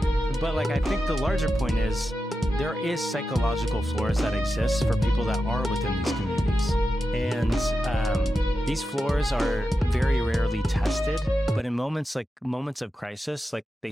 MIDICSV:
0, 0, Header, 1, 5, 480
1, 0, Start_track
1, 0, Key_signature, 5, "minor"
1, 0, Tempo, 416667
1, 26, Time_signature, 4, 2, 24, 8
1, 13365, End_track
2, 0, Start_track
2, 0, Title_t, "Violin section"
2, 0, Program_c, 0, 48
2, 27, Note_on_c, 0, 70, 103
2, 372, Note_off_c, 0, 70, 0
2, 394, Note_on_c, 0, 71, 88
2, 951, Note_off_c, 0, 71, 0
2, 987, Note_on_c, 0, 75, 92
2, 1438, Note_off_c, 0, 75, 0
2, 1464, Note_on_c, 0, 73, 91
2, 1917, Note_off_c, 0, 73, 0
2, 1948, Note_on_c, 0, 71, 104
2, 2172, Note_off_c, 0, 71, 0
2, 2185, Note_on_c, 0, 70, 83
2, 2410, Note_off_c, 0, 70, 0
2, 2427, Note_on_c, 0, 71, 86
2, 2651, Note_off_c, 0, 71, 0
2, 2666, Note_on_c, 0, 70, 78
2, 2890, Note_off_c, 0, 70, 0
2, 2903, Note_on_c, 0, 68, 87
2, 3129, Note_off_c, 0, 68, 0
2, 3149, Note_on_c, 0, 71, 83
2, 3372, Note_off_c, 0, 71, 0
2, 3388, Note_on_c, 0, 70, 82
2, 3612, Note_off_c, 0, 70, 0
2, 3624, Note_on_c, 0, 68, 79
2, 3850, Note_off_c, 0, 68, 0
2, 3867, Note_on_c, 0, 70, 105
2, 4212, Note_off_c, 0, 70, 0
2, 4234, Note_on_c, 0, 71, 80
2, 4791, Note_off_c, 0, 71, 0
2, 4824, Note_on_c, 0, 75, 91
2, 5277, Note_off_c, 0, 75, 0
2, 5307, Note_on_c, 0, 73, 95
2, 5758, Note_off_c, 0, 73, 0
2, 5789, Note_on_c, 0, 71, 103
2, 6012, Note_off_c, 0, 71, 0
2, 6027, Note_on_c, 0, 70, 85
2, 6251, Note_off_c, 0, 70, 0
2, 6265, Note_on_c, 0, 71, 92
2, 6490, Note_off_c, 0, 71, 0
2, 6510, Note_on_c, 0, 70, 97
2, 6733, Note_off_c, 0, 70, 0
2, 6748, Note_on_c, 0, 68, 90
2, 6972, Note_off_c, 0, 68, 0
2, 6988, Note_on_c, 0, 71, 88
2, 7212, Note_off_c, 0, 71, 0
2, 7225, Note_on_c, 0, 70, 84
2, 7450, Note_off_c, 0, 70, 0
2, 7464, Note_on_c, 0, 68, 85
2, 7690, Note_off_c, 0, 68, 0
2, 7708, Note_on_c, 0, 70, 105
2, 8052, Note_off_c, 0, 70, 0
2, 8075, Note_on_c, 0, 71, 83
2, 8631, Note_off_c, 0, 71, 0
2, 8667, Note_on_c, 0, 75, 95
2, 9118, Note_off_c, 0, 75, 0
2, 9144, Note_on_c, 0, 73, 90
2, 9596, Note_off_c, 0, 73, 0
2, 9627, Note_on_c, 0, 71, 109
2, 9851, Note_off_c, 0, 71, 0
2, 9864, Note_on_c, 0, 70, 83
2, 10090, Note_off_c, 0, 70, 0
2, 10105, Note_on_c, 0, 71, 89
2, 10330, Note_off_c, 0, 71, 0
2, 10345, Note_on_c, 0, 70, 81
2, 10570, Note_off_c, 0, 70, 0
2, 10583, Note_on_c, 0, 68, 87
2, 10809, Note_off_c, 0, 68, 0
2, 10828, Note_on_c, 0, 71, 84
2, 11051, Note_off_c, 0, 71, 0
2, 11068, Note_on_c, 0, 70, 82
2, 11292, Note_off_c, 0, 70, 0
2, 11304, Note_on_c, 0, 68, 76
2, 11530, Note_off_c, 0, 68, 0
2, 11546, Note_on_c, 0, 70, 105
2, 11891, Note_off_c, 0, 70, 0
2, 11913, Note_on_c, 0, 71, 74
2, 12470, Note_off_c, 0, 71, 0
2, 12505, Note_on_c, 0, 75, 91
2, 12957, Note_off_c, 0, 75, 0
2, 12986, Note_on_c, 0, 73, 90
2, 13365, Note_off_c, 0, 73, 0
2, 13365, End_track
3, 0, Start_track
3, 0, Title_t, "Ambient pad"
3, 0, Program_c, 1, 92
3, 0, Note_on_c, 1, 63, 94
3, 26, Note_on_c, 1, 46, 83
3, 26, Note_on_c, 1, 56, 80
3, 3828, Note_off_c, 1, 46, 0
3, 3866, Note_on_c, 1, 47, 85
3, 7660, Note_off_c, 1, 56, 0
3, 7660, Note_off_c, 1, 63, 0
3, 7668, Note_off_c, 1, 47, 0
3, 7707, Note_on_c, 1, 46, 89
3, 7707, Note_on_c, 1, 56, 77
3, 7707, Note_on_c, 1, 63, 95
3, 11508, Note_off_c, 1, 46, 0
3, 11508, Note_off_c, 1, 56, 0
3, 11508, Note_off_c, 1, 63, 0
3, 13365, End_track
4, 0, Start_track
4, 0, Title_t, "808-style bass"
4, 0, Program_c, 2, 38
4, 26, Note_on_c, 2, 27, 108
4, 633, Note_on_c, 2, 46, 100
4, 651, Note_off_c, 2, 27, 0
4, 861, Note_off_c, 2, 46, 0
4, 873, Note_on_c, 2, 27, 104
4, 1443, Note_off_c, 2, 27, 0
4, 1466, Note_on_c, 2, 27, 103
4, 1697, Note_off_c, 2, 27, 0
4, 1707, Note_on_c, 2, 27, 107
4, 1937, Note_off_c, 2, 27, 0
4, 1946, Note_on_c, 2, 27, 111
4, 2186, Note_on_c, 2, 28, 98
4, 2204, Note_off_c, 2, 27, 0
4, 2414, Note_off_c, 2, 28, 0
4, 2793, Note_on_c, 2, 27, 106
4, 2902, Note_off_c, 2, 27, 0
4, 3867, Note_on_c, 2, 32, 108
4, 4347, Note_on_c, 2, 39, 105
4, 4364, Note_off_c, 2, 32, 0
4, 4695, Note_off_c, 2, 39, 0
4, 4714, Note_on_c, 2, 32, 103
4, 5283, Note_off_c, 2, 32, 0
4, 5307, Note_on_c, 2, 32, 107
4, 5537, Note_off_c, 2, 32, 0
4, 5547, Note_on_c, 2, 44, 110
4, 5777, Note_off_c, 2, 44, 0
4, 5786, Note_on_c, 2, 32, 109
4, 6874, Note_on_c, 2, 39, 96
4, 6891, Note_off_c, 2, 32, 0
4, 7050, Note_on_c, 2, 32, 105
4, 7067, Note_off_c, 2, 39, 0
4, 7217, Note_off_c, 2, 32, 0
4, 7354, Note_on_c, 2, 32, 99
4, 7460, Note_off_c, 2, 32, 0
4, 7467, Note_on_c, 2, 32, 112
4, 7697, Note_off_c, 2, 32, 0
4, 7706, Note_on_c, 2, 27, 106
4, 8313, Note_on_c, 2, 46, 100
4, 8331, Note_off_c, 2, 27, 0
4, 8541, Note_off_c, 2, 46, 0
4, 8554, Note_on_c, 2, 27, 102
4, 9123, Note_off_c, 2, 27, 0
4, 9146, Note_on_c, 2, 27, 107
4, 9377, Note_off_c, 2, 27, 0
4, 9387, Note_on_c, 2, 27, 110
4, 9617, Note_off_c, 2, 27, 0
4, 9626, Note_on_c, 2, 27, 109
4, 9866, Note_on_c, 2, 28, 99
4, 9884, Note_off_c, 2, 27, 0
4, 10094, Note_off_c, 2, 28, 0
4, 10473, Note_on_c, 2, 27, 101
4, 11165, Note_off_c, 2, 27, 0
4, 11194, Note_on_c, 2, 27, 97
4, 11300, Note_off_c, 2, 27, 0
4, 11307, Note_on_c, 2, 39, 107
4, 11537, Note_off_c, 2, 39, 0
4, 11546, Note_on_c, 2, 32, 108
4, 11786, Note_on_c, 2, 39, 98
4, 11803, Note_off_c, 2, 32, 0
4, 11907, Note_off_c, 2, 39, 0
4, 11914, Note_on_c, 2, 32, 100
4, 12252, Note_off_c, 2, 32, 0
4, 12265, Note_on_c, 2, 32, 104
4, 12388, Note_off_c, 2, 32, 0
4, 12393, Note_on_c, 2, 32, 105
4, 12962, Note_off_c, 2, 32, 0
4, 12986, Note_on_c, 2, 32, 107
4, 13217, Note_off_c, 2, 32, 0
4, 13226, Note_on_c, 2, 44, 110
4, 13365, Note_off_c, 2, 44, 0
4, 13365, End_track
5, 0, Start_track
5, 0, Title_t, "Drums"
5, 26, Note_on_c, 9, 36, 124
5, 27, Note_on_c, 9, 42, 77
5, 142, Note_off_c, 9, 36, 0
5, 142, Note_off_c, 9, 42, 0
5, 394, Note_on_c, 9, 42, 85
5, 509, Note_off_c, 9, 42, 0
5, 747, Note_on_c, 9, 37, 107
5, 747, Note_on_c, 9, 42, 88
5, 862, Note_off_c, 9, 37, 0
5, 862, Note_off_c, 9, 42, 0
5, 873, Note_on_c, 9, 36, 103
5, 979, Note_on_c, 9, 39, 88
5, 986, Note_on_c, 9, 38, 109
5, 989, Note_off_c, 9, 36, 0
5, 1094, Note_off_c, 9, 39, 0
5, 1101, Note_off_c, 9, 38, 0
5, 1354, Note_on_c, 9, 42, 80
5, 1469, Note_off_c, 9, 42, 0
5, 1593, Note_on_c, 9, 42, 50
5, 1706, Note_off_c, 9, 42, 0
5, 1706, Note_on_c, 9, 42, 83
5, 1707, Note_on_c, 9, 36, 100
5, 1822, Note_off_c, 9, 36, 0
5, 1822, Note_off_c, 9, 42, 0
5, 1834, Note_on_c, 9, 42, 77
5, 1946, Note_off_c, 9, 42, 0
5, 1946, Note_on_c, 9, 36, 123
5, 1946, Note_on_c, 9, 42, 78
5, 2062, Note_off_c, 9, 36, 0
5, 2062, Note_off_c, 9, 42, 0
5, 2314, Note_on_c, 9, 42, 83
5, 2429, Note_off_c, 9, 42, 0
5, 2667, Note_on_c, 9, 37, 106
5, 2667, Note_on_c, 9, 42, 86
5, 2782, Note_off_c, 9, 42, 0
5, 2783, Note_off_c, 9, 37, 0
5, 2794, Note_on_c, 9, 36, 105
5, 2794, Note_on_c, 9, 42, 74
5, 2909, Note_off_c, 9, 36, 0
5, 2909, Note_off_c, 9, 42, 0
5, 3867, Note_on_c, 9, 36, 123
5, 3867, Note_on_c, 9, 42, 80
5, 3982, Note_off_c, 9, 36, 0
5, 3982, Note_off_c, 9, 42, 0
5, 4234, Note_on_c, 9, 42, 84
5, 4349, Note_off_c, 9, 42, 0
5, 4587, Note_on_c, 9, 37, 107
5, 4587, Note_on_c, 9, 42, 87
5, 4702, Note_off_c, 9, 37, 0
5, 4702, Note_off_c, 9, 42, 0
5, 4714, Note_on_c, 9, 36, 108
5, 4820, Note_on_c, 9, 39, 89
5, 4827, Note_on_c, 9, 38, 106
5, 4829, Note_off_c, 9, 36, 0
5, 4935, Note_off_c, 9, 39, 0
5, 4942, Note_off_c, 9, 38, 0
5, 5194, Note_on_c, 9, 42, 79
5, 5309, Note_off_c, 9, 42, 0
5, 5434, Note_on_c, 9, 42, 49
5, 5547, Note_off_c, 9, 42, 0
5, 5547, Note_on_c, 9, 36, 104
5, 5547, Note_on_c, 9, 42, 83
5, 5662, Note_off_c, 9, 36, 0
5, 5662, Note_off_c, 9, 42, 0
5, 5674, Note_on_c, 9, 42, 78
5, 5786, Note_off_c, 9, 42, 0
5, 5786, Note_on_c, 9, 36, 124
5, 5786, Note_on_c, 9, 42, 77
5, 5902, Note_off_c, 9, 36, 0
5, 5902, Note_off_c, 9, 42, 0
5, 6154, Note_on_c, 9, 42, 85
5, 6269, Note_off_c, 9, 42, 0
5, 6507, Note_on_c, 9, 37, 103
5, 6507, Note_on_c, 9, 42, 84
5, 6622, Note_off_c, 9, 37, 0
5, 6622, Note_off_c, 9, 42, 0
5, 6633, Note_on_c, 9, 42, 73
5, 6749, Note_off_c, 9, 42, 0
5, 6979, Note_on_c, 9, 39, 86
5, 6987, Note_on_c, 9, 38, 109
5, 7095, Note_off_c, 9, 39, 0
5, 7102, Note_off_c, 9, 38, 0
5, 7354, Note_on_c, 9, 36, 97
5, 7354, Note_on_c, 9, 42, 86
5, 7467, Note_off_c, 9, 36, 0
5, 7467, Note_on_c, 9, 36, 102
5, 7469, Note_off_c, 9, 42, 0
5, 7582, Note_off_c, 9, 36, 0
5, 7594, Note_on_c, 9, 42, 73
5, 7706, Note_off_c, 9, 42, 0
5, 7706, Note_on_c, 9, 36, 125
5, 7706, Note_on_c, 9, 42, 77
5, 7821, Note_off_c, 9, 36, 0
5, 7822, Note_off_c, 9, 42, 0
5, 8074, Note_on_c, 9, 42, 83
5, 8189, Note_off_c, 9, 42, 0
5, 8427, Note_on_c, 9, 37, 103
5, 8427, Note_on_c, 9, 42, 85
5, 8542, Note_off_c, 9, 37, 0
5, 8542, Note_off_c, 9, 42, 0
5, 8553, Note_on_c, 9, 36, 107
5, 8659, Note_on_c, 9, 39, 88
5, 8666, Note_on_c, 9, 38, 109
5, 8669, Note_off_c, 9, 36, 0
5, 8774, Note_off_c, 9, 39, 0
5, 8781, Note_off_c, 9, 38, 0
5, 9034, Note_on_c, 9, 42, 76
5, 9149, Note_off_c, 9, 42, 0
5, 9274, Note_on_c, 9, 42, 50
5, 9386, Note_off_c, 9, 42, 0
5, 9386, Note_on_c, 9, 42, 83
5, 9387, Note_on_c, 9, 36, 105
5, 9501, Note_off_c, 9, 42, 0
5, 9502, Note_off_c, 9, 36, 0
5, 9514, Note_on_c, 9, 42, 81
5, 9626, Note_off_c, 9, 42, 0
5, 9626, Note_on_c, 9, 36, 124
5, 9626, Note_on_c, 9, 42, 81
5, 9742, Note_off_c, 9, 36, 0
5, 9742, Note_off_c, 9, 42, 0
5, 9993, Note_on_c, 9, 42, 82
5, 10109, Note_off_c, 9, 42, 0
5, 10347, Note_on_c, 9, 37, 101
5, 10347, Note_on_c, 9, 42, 84
5, 10462, Note_off_c, 9, 37, 0
5, 10462, Note_off_c, 9, 42, 0
5, 10473, Note_on_c, 9, 36, 102
5, 10473, Note_on_c, 9, 42, 71
5, 10588, Note_off_c, 9, 42, 0
5, 10589, Note_off_c, 9, 36, 0
5, 10819, Note_on_c, 9, 39, 85
5, 10826, Note_on_c, 9, 38, 108
5, 10934, Note_off_c, 9, 39, 0
5, 10942, Note_off_c, 9, 38, 0
5, 11193, Note_on_c, 9, 42, 88
5, 11194, Note_on_c, 9, 36, 98
5, 11305, Note_on_c, 9, 37, 96
5, 11307, Note_off_c, 9, 36, 0
5, 11307, Note_on_c, 9, 36, 104
5, 11308, Note_off_c, 9, 42, 0
5, 11420, Note_off_c, 9, 37, 0
5, 11422, Note_off_c, 9, 36, 0
5, 11433, Note_on_c, 9, 42, 70
5, 11546, Note_off_c, 9, 42, 0
5, 11546, Note_on_c, 9, 36, 117
5, 11546, Note_on_c, 9, 42, 78
5, 11661, Note_off_c, 9, 36, 0
5, 11661, Note_off_c, 9, 42, 0
5, 11913, Note_on_c, 9, 42, 78
5, 11914, Note_on_c, 9, 36, 94
5, 12028, Note_off_c, 9, 42, 0
5, 12029, Note_off_c, 9, 36, 0
5, 12265, Note_on_c, 9, 36, 93
5, 12266, Note_on_c, 9, 37, 103
5, 12266, Note_on_c, 9, 42, 83
5, 12380, Note_off_c, 9, 36, 0
5, 12381, Note_off_c, 9, 42, 0
5, 12382, Note_off_c, 9, 37, 0
5, 12393, Note_on_c, 9, 36, 103
5, 12498, Note_on_c, 9, 39, 85
5, 12506, Note_on_c, 9, 38, 107
5, 12506, Note_on_c, 9, 42, 69
5, 12508, Note_off_c, 9, 36, 0
5, 12613, Note_off_c, 9, 39, 0
5, 12621, Note_off_c, 9, 38, 0
5, 12621, Note_off_c, 9, 42, 0
5, 12873, Note_on_c, 9, 42, 77
5, 12989, Note_off_c, 9, 42, 0
5, 13225, Note_on_c, 9, 37, 95
5, 13226, Note_on_c, 9, 42, 78
5, 13340, Note_off_c, 9, 37, 0
5, 13341, Note_off_c, 9, 42, 0
5, 13365, End_track
0, 0, End_of_file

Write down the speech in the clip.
But like, I think the larger point is there is psychological floors that exist for people that are within these communities. And um, these floors are very rarely tested, but in moments like moments of crisis, like they